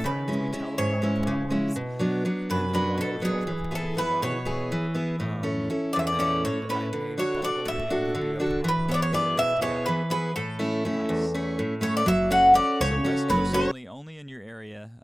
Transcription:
<<
  \new Staff \with { instrumentName = "Bouzouki" } { \time 7/8 \key a \major \tempo 4 = 122 b'4 r8 cis''4. r8 | r4. b'8 b'8 a'8 gis'8~ | gis'8 a'8 b'8 cis''4. r8 | r4. d''32 e''32 d''16 d''8 cis''8 b'8~ |
b'8 cis''8 d''8 e''4. r8 | b'8 cis''32 d''32 cis''16 d''8 e''8 cis''8 b'8 b'8 | a'2~ a'8 r8 cis''16 d''16 | e''8 fis''8 d''8 cis''4 b'8 cis''8 | }
  \new Staff \with { instrumentName = "Steel-string acoustic guitar" } { \time 7/8 \key a \major cis8 <gis cis' e'>8 <gis cis' e'>8 gis,8 <gis cis' e'>8 cis8 <gis cis' e'>8 | b,8 <fis b d'>8 <fis b d'>8 fis,8 <fis b d'>8 b,8 <fis b d'>8 | e8 <b e' gis'>8 <b e' gis'>8 b,8 <b e' gis'>8 e8 <b e' gis'>8 | a,8 <cis' e' a'>8 <cis' e' a'>8 e,8 <cis' e' a'>8 a,8 <cis' e' a'>8 |
d8 <d' fis' a'>8 <d' fis' a'>8 a,8 <d' fis' a'>8 d8 <d' fis' a'>8 | e8 <b e' gis'>8 <b e' gis'>8 b,8 <b e' gis'>8 e8 <b e' gis'>8 | a,8 <a cis' e'>8 <a cis' e'>8 e,8 <a cis' e'>8 a,8 <a cis' e'>8 | fis8 <cis' fis' a'>8 <cis' fis' a'>8 cis8 <cis' fis' a'>8 fis8 <cis' fis' a'>8 | }
  \new Staff \with { instrumentName = "Upright bass" } { \clef bass \time 7/8 \key a \major r2. r8 | r2. r8 | r2. r8 | r2. r8 |
r2. r8 | r2. r8 | r2. r8 | fis,,4. cis,8 r8 fis,,4 | }
>>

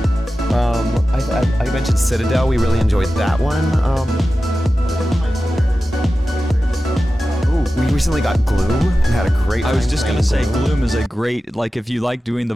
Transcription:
<<
  \new Staff \with { instrumentName = "Grand piano" } { \time 4/4 \key b \dorian \tempo 4 = 130 e'''16 r8 e'''8. e'''8 r16 e'''16 r16 e'''16 a'''16 r16 fis'''8 | e'''16 r8 e'''8. e'''8 r16 e'''16 r16 d'''16 gis'''16 r16 fis'''8 | e'''16 r8 e'''8. e'''8 r16 e'''16 e'''8. fis'''8. | fis'''16 r8 fis'''8. fis'''8 r16 fis'''16 r16 e'''16 a'''16 r16 gis'''8 |
fis'''16 r8 fis'''8. fis'''8 r16 fis'''16 r16 e'''16 a'''16 r16 gis'''8 | fis'''16 r8 fis'''8. fis'''8 r16 fis'''16 r16 e'''16 fis'''16 r16 a'''8 | }
  \new Staff \with { instrumentName = "Supersaw synth" } { \time 4/4 \key b \dorian <a cis' e' cis'' e''>16 r8 <a cis' e' cis'' e''>8. <a cis' e' cis'' e''>8 r16 <a cis' e' cis'' e''>16 r16 <a cis' e' cis'' e''>16 <a cis' e' cis'' a''>16 r16 <a cis' e' cis'' fis''>8 | <a b e' b' e''>16 r8 <a b e' b' e''>8. <a b e' b' e''>8 r16 <a b e' b' e''>16 r16 <a b e' b' d''>16 <a b e' b' gis''>16 r16 <a b e' b' fis''>8 | <a b e' b' e''>16 r8 <a b e' b' e''>8. <a b e' b' e''>8 r16 <a b e' b' e''>16 <a b e' b' e''>8. <a b e' b' fis''>8. | <b d' fis' cis'' fis''>16 r8 <b d' fis' cis'' fis''>8. <b d' fis' cis'' fis''>8 r16 <b d' fis' cis'' fis''>16 r16 <b d' fis' cis'' e''>16 <b d' fis' cis'' a''>16 r16 <b d' fis' cis'' gis''>8 |
<b d' fis' cis'' fis''>16 r8 <b d' fis' cis'' fis''>8. <b d' fis' cis'' fis''>8 r16 <b d' fis' cis'' fis''>16 r16 <b d' fis' cis'' e''>16 <b d' fis' cis'' a''>16 r16 <b d' fis' cis'' gis''>8 | <a d' fis' d'' fis''>16 r8 <a d' fis' d'' fis''>8. <a d' fis' d'' fis''>8 r16 <a d' fis' d'' fis''>16 r16 <a d' fis' d'' e''>16 <a d' fis' d'' fis''>16 r16 <a d' fis' d'' a''>8 | }
  \new Staff \with { instrumentName = "Sub bass" } { \clef bass \time 4/4 \key b \dorian a,,8. a,,8. a,,8. a,,8 a,,16 a,8 a,,8 | e,8. e,8. e,8. e,8 e,16 e,8 e,8 | e,8. e,8. e,8. e,16 e,8. e,8. | d,8. d,8. d,8. d,8 d,16 d,8 d,8 |
d,8. d,8. d,8. d,8 d,16 d,8 d,8 | d,8. d,8. d,8. d,8 d,16 d,8 d,8 | }
  \new DrumStaff \with { instrumentName = "Drums" } \drummode { \time 4/4 <hh bd cymr tamb>16 hh16 <hho cymr ss tamb>16 <hh tamb>16 <hh bd cymr sn tamb>16 hho16 <hho cymr tamb>16 <hh tamb>16 <hh bd cymr tamb>16 hh16 <hho cymr tamb>16 <hh ss sn tamb>16 <hh bd cymr sn tamb>16 hh16 <hho cymr tamb>16 <hh tamb>16 | <hh bd cymr tamb>16 hh16 <hho cymr tamb>16 <hh tamb>16 <hh bd cymr sn tamb>16 hh16 <hho cymr tamb>16 <hh tamb>16 <hh bd cymr tamb>16 hh16 <hho cymr ss tamb>16 <hh tamb>16 <hh bd cymr sn>16 hh16 <hho cymr tamb>16 <hh tamb>16 | <hh bd cymr tamb>16 hh16 <hho cymr ss tamb>16 <hh tamb>16 <hh bd cymr sn tamb>16 hho16 <hho cymr tamb>16 <hh tamb>16 <hh bd cymr tamb>16 hh16 <hho cymr tamb>16 <hh ss sn tamb>16 <hh bd cymr sn tamb>16 hh16 <hho cymr tamb>16 <hh tamb>16 | <hh bd cymr tamb>16 hh16 <hho cymr tamb>16 <hh tamb>16 <hh bd cymr sn tamb>16 hh16 <hho cymr tamb>16 <hh tamb>16 <hh bd cymr tamb>16 hh16 <hho cymr ss tamb>16 <hh tamb>16 <hh bd cymr sn tamb>16 hh16 <hho cymr tamb>16 <hh tamb>16 |
<hh bd cymr tamb>16 hh16 <hho cymr ss tamb>16 <hh tamb>16 <hh bd cymr sn tamb>16 hho16 <hho cymr tamb>16 <hh tamb>16 <hh bd cymr tamb>16 hh16 <hho cymr tamb>16 <hh ss sn tamb>16 <hh bd cymr sn tamb>16 hh16 <hho cymr tamb>16 <hh tamb>16 | <hh bd cymr tamb>16 hh16 <hho cymr tamb>16 <hh tamb>16 <hh bd cymr sn tamb>16 hh16 <hho cymr tamb>16 <hh tamb>16 <hh bd cymr tamb>16 hh16 <hho cymr ss tamb>16 <hh tamb>16 <hh bd cymr sn tamb>16 hh16 <hho cymr tamb>16 <hh tamb>16 | }
>>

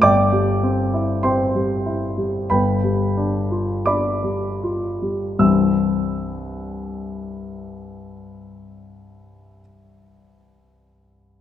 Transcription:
<<
  \new Staff \with { instrumentName = "Grand piano" } { \time 4/4 \key c \major \tempo 4 = 40 <d'' g'' d'''>4 <c'' g'' c'''>4 <b' g'' b''>4 <d'' b'' d'''>4 | <c, g, e g c' e' e'''>1 | }
  \new Staff \with { instrumentName = "Grand piano" } { \time 4/4 \key c \major g,,16 g16 c'16 e'16 c'16 g16 e'16 g16 g,,16 g16 d'16 f'16 d'16 g16 f'16 g16 | r1 | }
>>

